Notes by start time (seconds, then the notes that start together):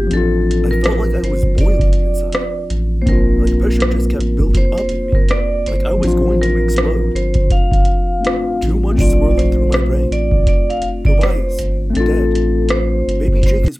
Already playing: A3 C4 D4 F4 G4
0.07 F3 C4, closed hi-hat
0.11 A1 D4 A4
0.17 F4
0.51 closed hi-hat
0.71 A#4
0.84 cross-stick, closed hi-hat
1.22 G1 C5, closed hi-hat
1.43 kick
1.58 F1 D5, kick, closed hi-hat
1.79 kick, closed hi-hat
1.93 closed hi-hat
2.32 cross-stick, closed hi-hat
2.70 A1, closed hi-hat
3.02 A#3 C4 C5
3.06 A#1 D4 A#4, kick, closed hi-hat
3.12 F4
3.47 closed hi-hat
3.80 cross-stick, closed hi-hat
4.18 A1, closed hi-hat
4.39 kick
4.54 F1 C5, kick, closed hi-hat
4.78 C5, closed hi-hat
4.89 closed hi-hat
5.12 A#4, kick
5.29 D5, cross-stick, closed hi-hat
5.66 G1 C5, closed hi-hat
5.97 F3 C4
6.03 A1 D4, closed hi-hat
6.07 F4
6.42 A#4, closed hi-hat
6.76 cross-stick, closed hi-hat
7.14 G1 C5, closed hi-hat
7.34 kick, closed hi-hat
7.50 F1 F5, kick, closed hi-hat
7.71 kick, closed hi-hat
7.85 closed hi-hat
8.21 A3 C4 D4, closed hi-hat
8.26 F4, cross-stick
8.62 A1, closed hi-hat
8.91 A3 C4
8.98 A#1 D4 F4 D5, kick, closed hi-hat
9.31 D5
9.38 C5, closed hi-hat
9.72 cross-stick, closed hi-hat
10.11 A1 D5, closed hi-hat
10.31 kick
10.47 F1 D5, kick, closed hi-hat
10.70 F5, closed hi-hat
10.82 closed hi-hat
11.05 D5, kick
11.21 C5, cross-stick, closed hi-hat
11.59 G1, closed hi-hat
11.90 A3 C4
11.95 A1 D4 A4, closed hi-hat
12.00 F4
12.35 closed hi-hat
12.69 C5, cross-stick, closed hi-hat
13.07 G1, closed hi-hat
13.28 kick
13.43 F1 C5, kick, closed hi-hat
13.64 kick